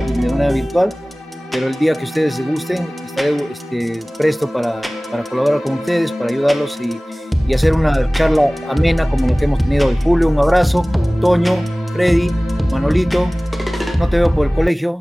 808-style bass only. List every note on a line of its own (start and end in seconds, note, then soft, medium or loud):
0.00 0.66 A1 loud
7.32 7.62 E1 loud
7.63 8.33 E1 loud
8.77 9.27 E1 loud
9.29 9.58 E1 loud
9.60 10.59 E1 loud
10.63 10.85 A1 loud
10.84 10.94 C2 loud
10.94 12.04 A2 loud
12.08 12.58 A1 loud
12.60 12.89 A1 loud
12.91 13.90 A1 loud
13.94 14.24 E1 loud
14.25 14.68 E1 loud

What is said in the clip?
de manera virtual, pero el día que ustedes gusten, estaré este, presto para, para colaborar con ustedes, para ayudarlos y, y hacer una charla amena como la que hemos tenido hoy. Julio, un abrazo. Toño, Freddy, Manolito, no te veo por el colegio,